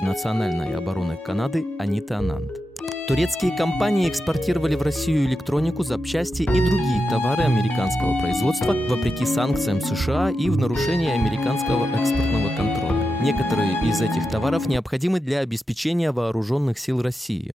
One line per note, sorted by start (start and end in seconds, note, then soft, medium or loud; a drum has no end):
0.05 0.21 G#4 medium
0.05 0.68 F#5 medium
0.36 0.52 F#4 medium
0.66 0.82 E4 medium
0.66 1.89 C#5 medium
0.97 1.12 B3 medium
1.27 1.43 D#4 medium
1.57 1.73 C#4 medium
1.88 2.04 G#4 medium
2.19 2.45 C#2 medium
2.19 2.35 A#4 medium
2.49 2.65 G#4 medium
2.80 2.96 E4 medium
2.80 3.43 E5 medium
3.11 3.24 C#2 medium
3.11 3.27 B3 medium
3.41 3.55 C#2 medium
3.41 3.57 D#4 medium
3.41 4.05 F#5 medium
3.72 3.85 B1 medium
3.72 3.88 C#4 medium
4.03 4.16 C#2 medium
4.03 4.19 G#4 medium
4.03 4.36 D#5 medium
4.33 5.10 C#2 medium
4.33 4.49 A#4 medium
4.33 5.87 C#5 medium
4.65 4.80 G#4 medium
4.96 5.11 E4 medium
5.26 5.51 C#3 medium
5.26 5.41 B3 medium
5.56 6.20 C#2 medium
5.56 5.71 D#4 medium
5.87 6.02 C#4 medium
6.17 6.33 G#4 soft
6.32 6.45 C#2 medium
6.47 6.73 B1 medium
6.47 6.63 F#4 medium
6.47 6.80 A#5 medium
6.47 frame drum medium
6.78 6.94 A#3 medium
6.78 7.72 G#5 loud
6.93 7.19 B2 medium
7.08 7.24 B3 medium
7.08 frame drum soft
7.39 7.77 B2 medium
7.39 7.55 D#4 medium
7.39 frame drum soft
7.70 7.85 B3 medium
7.70 8.63 F#5 medium
7.86 8.11 B1 medium
8.00 8.16 C#4 medium
8.00 frame drum soft
8.31 8.44 F#2 medium
8.31 8.47 D#4 medium
8.31 frame drum soft
8.61 8.87 D#2 medium
8.61 8.77 F#4 medium
8.61 9.24 D#5 medium
8.61 frame drum medium
8.92 9.07 A#3 medium
9.07 9.33 D#3 medium
9.22 9.38 C#4 medium
9.22 10.14 C#5 medium
9.22 frame drum soft
9.53 9.91 D#3 medium
9.53 9.69 D#4 medium
9.53 frame drum soft
9.83 9.99 B3 medium
9.99 10.24 D#2 medium
10.14 10.30 C#4 medium
10.14 frame drum soft
10.45 10.57 G#2 medium
10.45 10.61 D#4 medium
10.45 frame drum soft
10.74 11.01 C#2 medium
10.74 12.87 C#3 medium
10.74 12.87 B3 medium
10.74 14.77 C#4 medium
10.74 10.92 G#4 medium
10.74 11.03 A#5 medium
10.74 frame drum soft
11.05 11.22 B3 medium
11.05 11.34 G#5 medium
11.21 11.47 C#3 medium
11.36 11.53 C#4 medium
11.36 11.98 G#5 medium
11.36 frame drum soft
11.67 12.06 C#3 medium
11.67 11.83 E4 medium
11.67 frame drum soft
11.96 12.14 C#4 medium
11.96 12.59 E5 medium
12.14 12.39 C#2 medium
12.28 12.44 D#3 medium
12.28 frame drum soft
12.57 12.72 D#2 medium
12.57 12.75 E4 medium
12.57 12.91 F#5 medium
12.89 13.15 E2 medium
12.89 14.77 E3 medium
12.89 14.77 G#3 medium
12.89 13.05 E4 medium
12.89 14.73 G#5 medium
12.89 frame drum medium
13.20 13.36 A#3 medium
13.20 frame drum soft
13.36 13.61 E3 medium
13.51 13.66 B3 medium
13.81 14.20 E3 medium
13.81 13.97 D#4 medium
13.81 frame drum soft
14.12 14.28 B3 medium
14.12 frame drum soft
14.27 14.53 E2 medium
14.42 14.58 C#4 medium
14.42 frame drum soft
14.73 14.77 B1 medium
14.73 14.77 D#4 medium
14.73 frame drum soft